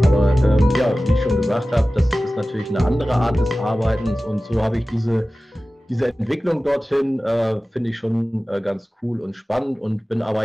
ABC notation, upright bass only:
X:1
M:4/4
L:1/16
Q:"Swing 16ths" 1/4=87
K:Bphr
V:1 name="Upright bass" clef=bass
C,,4 z3 D,, z3 C,, z4 | B,,,4 z3 C,, z3 B,,, D,,2 _E,,2 | E,,4 z3 F,, z3 E,, _A,,,4 |]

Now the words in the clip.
Aber ähm, ja, wie ich schon gesagt habe, das ist natürlich eine andere Art des Arbeitens. Und so habe ich diese diese Entwicklung dorthin äh, finde ich schon äh, ganz cool und spannend und bin aber